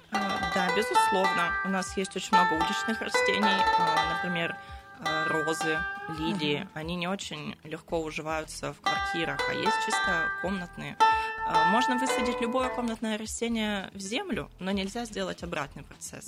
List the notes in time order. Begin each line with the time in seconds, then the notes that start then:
0.15 G4
0.21 G4
0.29 G4
0.36 G4
0.43 G4
0.52 G4
0.59 G4
0.69 B4
0.95 A4
1.24 G4
2.33 A4
2.61 G4
3.14 B4
3.42 A2 A4
3.51 A4
3.59 A4
3.67 A4
3.73 A4
3.80 A4
3.87 A4
3.97 G4
5.06 G4
5.61 G4
6.00 G#4
6.24 A4
8.86 G4
9.39 B4
9.66 A4
9.92 G4
11.00 A4
11.54 A4
12.07 D3 B4
12.63 A3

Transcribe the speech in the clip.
Да, безусловно. У нас есть очень много уличных растений. Например, Э, розы, лилии, угу. они не очень легко уживаются в квартирах, а есть чисто комнатные. Э, можно высадить любое комнатное растение в землю, но нельзя сделать обратный процесс.